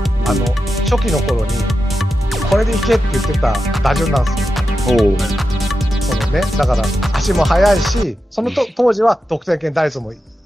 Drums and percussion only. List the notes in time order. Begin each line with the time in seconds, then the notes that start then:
0.05 kick, closed hi-hat
0.26 open hi-hat, high woodblock
0.36 closed hi-hat
0.47 kick, closed hi-hat
0.57 closed hi-hat, high woodblock
0.67 open hi-hat
0.77 closed hi-hat
0.88 kick, closed hi-hat
0.98 closed hi-hat, high woodblock
1.08 open hi-hat
1.18 closed hi-hat
1.29 kick, closed hi-hat, high woodblock
1.39 closed hi-hat
1.49 open hi-hat
1.60 closed hi-hat
1.70 kick, closed hi-hat, high woodblock
1.90 open hi-hat
2.01 closed hi-hat, high woodblock
2.11 kick, closed hi-hat
2.21 closed hi-hat
2.31 open hi-hat
2.42 closed hi-hat, high woodblock
2.52 kick, closed hi-hat, high woodblock
2.62 closed hi-hat
2.73 open hi-hat
2.83 closed hi-hat, high woodblock
2.93 kick, clap, closed hi-hat
3.14 open hi-hat
3.24 closed hi-hat, high woodblock
3.34 kick, closed hi-hat
3.55 open hi-hat, high woodblock
3.65 closed hi-hat
3.75 kick, clap, closed hi-hat
3.86 closed hi-hat
3.96 open hi-hat, high woodblock
4.06 closed hi-hat
4.16 kick, closed hi-hat
4.27 closed hi-hat, high woodblock
4.37 open hi-hat
4.47 closed hi-hat
4.58 kick, clap, closed hi-hat
4.68 closed hi-hat, high woodblock
4.78 open hi-hat
4.88 closed hi-hat
4.99 kick, closed hi-hat, high woodblock
5.19 open hi-hat
5.29 closed hi-hat
5.40 kick, clap, closed hi-hat, high woodblock
5.50 closed hi-hat
5.60 open hi-hat
5.71 closed hi-hat, high woodblock
5.81 kick, closed hi-hat
5.91 closed hi-hat
6.01 open hi-hat
6.12 closed hi-hat, high woodblock
6.22 kick, clap, closed hi-hat
6.42 open hi-hat, high woodblock
6.53 closed hi-hat
6.63 kick, closed hi-hat
6.84 open hi-hat, high woodblock
6.94 closed hi-hat
7.04 kick, clap, closed hi-hat
7.14 closed hi-hat, high woodblock
7.25 open hi-hat
7.35 closed hi-hat
7.45 kick, closed hi-hat
7.55 closed hi-hat, high woodblock
7.66 open hi-hat
7.76 closed hi-hat
7.86 kick, clap, closed hi-hat, high woodblock
7.97 closed hi-hat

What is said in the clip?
あの、うん、初期の頃に、これでいけって言ってた打順なんですよ。そのね、だから足も速いし、そのと当時は得点圏打率も